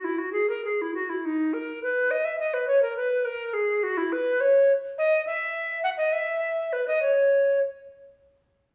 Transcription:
\new Staff \with { instrumentName = "Recorder" } { \time 6/8 \key b \major \tempo 4. = 69 e'16 fis'16 gis'16 ais'16 gis'16 e'16 fis'16 e'16 dis'8 ais'8 | b'8 dis''16 e''16 dis''16 b'16 cis''16 ais'16 b'8 ais'8 | gis'8 fis'16 e'16 b'8 cis''4 dis''8 | \key cis \minor e''4 fis''16 dis''16 e''4 b'16 dis''16 |
cis''4 r2 | }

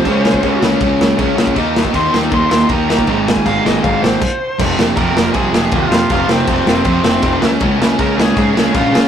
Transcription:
<<
  \new Staff \with { instrumentName = "Lead electric guitar" } { \time 4/4 \key f \minor \tempo 4 = 159 c''4. r2 r8 | r4 c'''8 r8 c'''8 c'''8 bes''8 bes''8 | bes''8 aes''8 f''8 ees''8 f''8 c''4. | r4 <bes' bes''>4 <aes' aes''>4 <f' f''>4 |
<f' f''>8 <c' c''>4. <c' c''>4. r8 | r4 <bes' bes''>8 <aes' aes''>4. <f' f''>4 | }
  \new Staff \with { instrumentName = "Overdriven electric guitar" } { \clef bass \time 4/4 \key f \minor <des aes des'>4. <des aes des'>4. <des aes des'>4 | <ees bes ees'>4. <ees bes ees'>4. <ees bes ees'>4 | <aes, ees aes>4. <aes, ees aes>4. r4 | r1 |
r1 | r1 | }
  \new Staff \with { instrumentName = "Distorted electric guitar" } { \clef bass \time 4/4 \key f \minor <des aes des'>4 <des aes des'>8 <des aes des'>8 <des aes des'>4 <des aes des'>8 <des aes des'>8 | <ees bes ees'>4 <ees bes ees'>8 <ees bes ees'>8 <ees bes ees'>4 <ees bes ees'>8 <ees bes ees'>8 | <aes, ees aes>4 <aes, ees aes>8 <aes, ees aes>8 <aes, ees aes>4 r4 | <f, c f>8 <f, c f>8 <f, c f>8 <f, c f>8 <f, c f>8 <f, c f>8 <f, c f>8 <f, c f>8 |
<f, c f>8 <f, c f>8 <f, c f>8 <f, c f>8 <f, c f>8 <f, c f>8 <f, c f>8 <des aes des'>8 | <des aes des'>8 <des aes des'>8 <des aes des'>8 <des aes des'>8 <des aes des'>8 <des aes des'>8 <des aes des'>8 <des aes des'>8 | }
  \new Staff \with { instrumentName = "Distorted electric guitar" } { \clef bass \time 4/4 \key f \minor <des aes des'>4 <des aes des'>8 <des aes des'>8 <des aes des'>4 <des aes des'>8 <des aes des'>8 | <ees bes ees'>4 <ees bes ees'>8 <ees bes ees'>8 <ees bes ees'>4 <ees bes ees'>8 <ees bes ees'>8 | <aes, ees aes>4 <aes, ees aes>8 <aes, ees aes>8 <aes, ees aes>4 r4 | <f, c f>8 <f, c f>8 <f, c f>8 <f, c f>8 <f, c f>8 <f, c f>8 <f, c f>8 <f, c f>8 |
<f, c f>8 <f, c f>8 <f, c f>8 <f, c f>8 <f, c f>8 <f, c f>8 <f, c f>8 <des aes des'>8 | <des aes des'>8 <des aes des'>8 <des aes des'>8 <des aes des'>8 <des aes des'>8 <des aes des'>8 <des aes des'>8 <des aes des'>8 | }
  \new Staff \with { instrumentName = "Picked electric bass" } { \clef bass \time 4/4 \key f \minor des,4 des,8 des,8 des,8 des,8 des,4 | ees,4 ees,8 ees,8 ees,8 ees,8 ees,4 | aes,,4 aes,,8 aes,,8 aes,,8 aes,,8 r4 | f,,8 f,,8 f,8 f,,8 c,8 f,,8 ees,8 f,8 |
f,,8 f,,8 f,,8 f,,8 f,8 f,,8 f,,8 des,8 | des,8 des,8 des8 des,8 aes,8 des,8 bes,,8 des8 | }
  \new DrumStaff \with { instrumentName = "Drums" } \drummode { \time 4/4 <cymc bd>8 sn16 bd16 <cymc bd>8 sn8 <cymc bd>8 sn8 <cymc bd>8 sn16 bd16 | <cymc bd>8 sn16 bd16 <cymc bd>8 sn8 <cymc bd>8 sn8 <cymc bd>8 sn16 bd16 | <cymc bd>8 sn16 bd16 <cymc bd>8 sn8 <cymc bd>8 sn8 <cymc bd>4 | <cymc bd>8 sn8 <cymc bd>8 sn8 <cymc bd>8 sn8 <cymc bd>8 sn8 |
<cymc bd>8 sn8 <cymc bd>8 sn8 <cymc bd>8 sn8 <cymc bd>8 sn8 | <cymc bd>8 sn8 <cymc bd>8 sn8 <cymc bd>8 sn8 <cymc bd>8 sn8 | }
>>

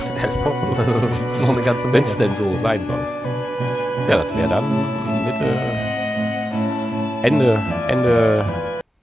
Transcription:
<<
  \new Staff \with { instrumentName = "Violin" } { \time 6/8 \key a \major \tempo 4. = 55 fis''4. d''4. | gis''8 gis''8 gis''8 gis''8 gis''8 gis''8 | a''8 a''8 a''8 fis''8 fis''8 fis''8 | a''8 a''8 a''8 gis''8 gis''8 gis''8 | }
  \new Staff \with { instrumentName = "Violin" } { \time 6/8 \key a \major b'4 a'8 b'4. | d'4 d''8 b'4. | e'4 e''8 ees''4. | e'4 e''8 d''4 b'8 | }
  \new Staff \with { instrumentName = "Viola" } { \time 6/8 \key a \major cis'4. d'4. | d'8 d'8 d'8 d'8 d'8 d'8 | cis'8 cis'8 cis'8 c'8 c'8 c'8 | cis'8 cis'8 cis'8 f'8 f'8 f'8 | }
  \new Staff \with { instrumentName = "Cello" } { \clef bass \time 6/8 \key a \major b,2. | b,8 b,8 b,8 b,8 b,8 b,8 | a,8 a,8 a,8 a,8 a,8 a,8 | a,8 a,8 a,8 e,8 e,8 e,8 | }
>>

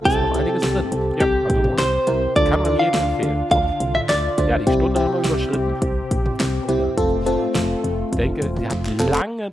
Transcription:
<<
  \new Staff \with { instrumentName = "Clean electric guitar" } { \time 4/4 \key c \mixolydian \tempo 4 = 104 a'2 g'4 c''4 | d''8. f''4~ f''16 f''8. e''16 d''8. r16 | r1 | r1 | }
  \new Staff \with { instrumentName = "FM electric piano" } { \time 4/4 \key c \mixolydian <c' e' g'>8 <c' e' g'>4~ <c' e' g'>16 r4. r16 <c' e' bes'>8 | <d' f' a'>8 <d' f' a'>4~ <d' f' a'>16 r4. r16 <d' f' c''>8 | <c' e' g'>8 <c' e' g'>4~ <c' e' g'>16 r4. r16 <c' e' g'>8 | <c' f' a'>8 <c' f' a'>4~ <c' f' a'>16 r4. r16 <c' f' a'>8 | }
  \new Staff \with { instrumentName = "Analog synth pad" } { \time 4/4 \key c \mixolydian <c c' g'>1 | <d d' f'>1 | <c c' g'>1 | <a f'>1 | }
  \new Staff \with { instrumentName = "FM bass" } { \clef bass \time 4/4 \key c \mixolydian c,4 c,8 c,8 c,8 bes,,8 c,8 c,8 | d,4 d,8 d,8 d,8 c,8 d,8 d,8 | c,4 c,8 c,8 c,8 bes,,8 c,8 c,8 | f,,4 f,,8 f,,8 f,,8 e,,8 f,,8 f,,8 | }
  \new DrumStaff \with { instrumentName = "Drums" } \drummode { \time 4/4 <hh bd>8 hh8 <hh sn>8 hh8 <hh bd>8 <hh bd>16 toml16 <hh sn>8 <cb hh>8 | <hh bd>8 hh8 <hh sn>8 hh8 <hh bd>8 hh16 toml16 <hh sn>8 <cb hh bd>8 | <hh bd>8 hh8 <hh sn>8 hh8 <hh bd>8 <hh bd>16 toml16 <hh sn>8 <cb hh>8 | <hh bd>8 <cb hh>8 <hh sn>8 hh8 <hh bd>8 hh16 toml16 <hc hh>16 hc16 <hc hh>16 hc16 | }
>>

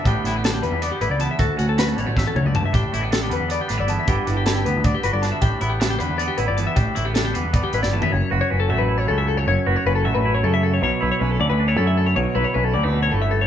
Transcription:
<<
  \new Staff \with { instrumentName = "Clean electric guitar" } { \time 7/8 \key fis \phrygian \tempo 4 = 156 g'8 e'16 g'16 a'16 g'16 b'8 d''16 g'16 b'16 d''16 a''16 e''16 | a'8 fis'16 a'16 b'16 a'16 cis''8 e''16 a'16 cis''16 d''16 a''16 e''16 | g'8 e'16 g'16 a'16 g'16 b'8 d''16 g'16 b'16 d''16 a''16 e''16 | g'8 e'16 g'16 a'16 g'16 b'8 d''16 g'16 b'16 d''16 a''16 e''16 |
g'8 e'16 g'16 a'16 g'16 b'8 d''16 g'16 b'16 d''16 a''16 e''16 | g'8 e'16 g'16 a'16 g'16 b'8 d''16 g'16 b'16 d''16 a''16 e''16 | cis''8 b'16 cis''16 b'16 a'16 e''16 b'8 cis''16 a'16 e''16 a'16 cis''16 | cis''8 b'16 cis''16 b'16 a'16 e''16 b'8 cis''16 a'16 e''16 a'16 cis''16 |
cis''8 b'16 cis''16 b'16 a'16 d''16 b'8 cis''16 a'16 e''16 a'16 cis''16 | cis''8 b'16 cis''16 b'16 a'16 d''16 b'8 cis''16 a'16 e''16 a'16 cis''16 | }
  \new Staff \with { instrumentName = "Clean electric guitar" } { \time 7/8 \key fis \phrygian << { <d g b d'>8 b8 d'8 g8 b8 e'8 b8 | fis'8 cis'8 fis'8 g16 a4.~ a16 | d'8 a16 b16 d'8 g8 b8 d'16 e'16 b8 | <d b d' e'>8 d'8 e'8 b8 d'8 fis'8 d'8 |
d'8 b8 d'8 g8 b8 e'8 b8 | d'8 a16 b16 d'8 g8 b8 e'8 a16 b16 | r8 fis'8 cis'8 a8 e'8 cis'4 | r8 fis'8 cis'8 a8 e'8 cis'4 |
r8 e'8 cis'8 a8 d'16 e'16 cis'4 | r8 e'8 cis'8 g16 a4.~ a16 | } \\ { a,4. d4. e,8 | d,4. d8 e,8 fis,8 g,8 | a,4. d4. e,8 | g,4. d4. d8 |
a,4. d4. e,8 | a,4. d4. e,8 | fis,4. fis4 cis4 | fis,4. fis4 cis4 |
b,4. d4 fis,4 | b,4. d8 b,8 a,8 g,8 | } >> }
  \new Staff \with { instrumentName = "Picked electric bass" } { \clef bass \time 7/8 \key fis \phrygian a,,16 r16 a,,4 e,16 e,8 r16 a,,16 cis,8 r16 | d,16 r16 d,4 a,,16 a,,8 r16 d,16 cis,8 r16 | a,,16 r16 a,,4 e,16 e,8 r16 a,,16 g,,8 r16 | g,,16 r16 g,,4 d,16 d,8 r16 g,,16 g,,8 r16 |
a,,16 r16 a,,4 e,16 e,8 r16 a,,16 g,,8 r16 | a,,16 r16 a,,4 e,16 e,8 r16 a,,16 g,,8 r16 | fis,,16 r16 fis,,16 r16 fis,,8 a,,16 a,,8. cis,4 | fis,,16 r16 fis,,16 r16 fis,,8 a,,16 a,,8. fis,4 |
b,,16 r16 b,,16 r16 b,,8 d,16 d,8. fis,4 | b,,16 r16 b,,16 r16 b,,8 d,16 d,8. g,,4 | }
  \new DrumStaff \with { instrumentName = "Drums" } \drummode { \time 7/8 <hh bd>8 <hh sn>8 <hh sn>8 hh8 hh8 hh8 hh8 | <hh bd>8 hh8 <hh sn>8 hh8 <bd sn>8 toml8 tomfh8 | <hh bd>8 hh8 <hh sn>8 hh8 hh8 <hh sn>8 hh8 | <hh bd>8 hh8 <hh sn>8 hh8 <hh bd>8 hh8 <hh sn>8 |
<hh bd>8 hh8 <hh sn>8 hh8 hh8 hh8 hh8 | <hh bd>8 hh8 <hh sn>8 hh8 <hh bd>8 hh16 sn8 tomfh16 | r4 r4 r4. | r4 r4 r4. |
r4 r4 r4. | r4 r4 r4. | }
>>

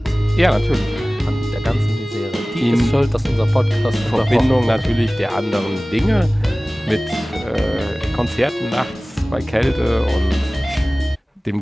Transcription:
<<
  \new Staff \with { instrumentName = "Lead electric guitar" } { \time 7/8 \key gis \dorian \tempo 4 = 132 gis'4 ais'8 ais'8 fis'8 gis'4 | gis'2. r8 | ais'4 dis''8 cis''8 dis''16 eis''16 dis''4 | dis''8 b'8 ais'8 ais'4. r8 |
cis''4 dis''8 eis''8 fis''8 dis''8 cis''8 | cis''2 r4. | b'4 dis''8 cis''8 dis''16 eis''16 dis''4 | }
  \new Staff \with { instrumentName = "Grand piano" } { \time 7/8 \key gis \dorian r2. r8 | r2. r8 | r2. r8 | r2. r8 |
<dis dis' fis' cis''>2.~ <dis dis' fis' cis''>8~ | <dis dis' fis' cis''>2.~ <dis dis' fis' cis''>8 | <cis cis' eis' b'>2.~ <cis cis' eis' b'>8 | }
  \new Staff \with { instrumentName = "Tine electric piano" } { \time 7/8 \key gis \dorian dis'4 eis'8 dis'4 cis'8 dis'8 | dis'4 eis'8 dis'4 cis'8 dis'8 | dis'4 eis'8 dis'4 cis'8 dis'8 | dis'4 eis'8 dis'4 cis'8 dis'8 |
dis'4 eis'8 dis'4 cis'8 dis'8 | dis'4 eis'8 dis'4 cis'8 dis'8 | dis'4 eis'8 dis'4 cis'8 dis'8 | }
  \new Staff \with { instrumentName = "Upright bass" } { \clef bass \time 7/8 \key gis \dorian gis,,2 gis,,16 r16 gis,,4 | gis,,8 r2 gis,,4 | gis,,2 gis,,16 r16 gis,,4 | gis,,8 r2 gis,,4 |
dis,2 dis,16 r16 dis,4 | dis,8 r2 dis,4 | cis,2 cis,16 r16 cis,4 | }
  \new DrumStaff \with { instrumentName = "Drums" } \drummode { \time 7/8 <hh bd>8 hh8 hh8 <hh sn>8 hh8 <hh bd>8 hh8 | <hh bd>8 hh8 hh8 <hh sn>8 hh8 <hh bd>8 hh8 | <hh bd>8 hh8 <hh sn>8 <hh sn>8 hh8 <hh bd>8 hh8 | <hh bd>8 hh8 hh8 <hh sn>8 hh8 <hh bd>8 hh8 |
<hh bd>8 <hh sn>8 hh8 <hh sn>8 hh8 <hh bd>8 hh8 | <hh bd>8 <hh sn>8 hh8 <hh sn>8 hh8 <hh bd>8 hh8 | <hh bd>8 hh8 <hh sn>8 <hh sn>8 hh8 <hh bd>8 hh8 | }
>>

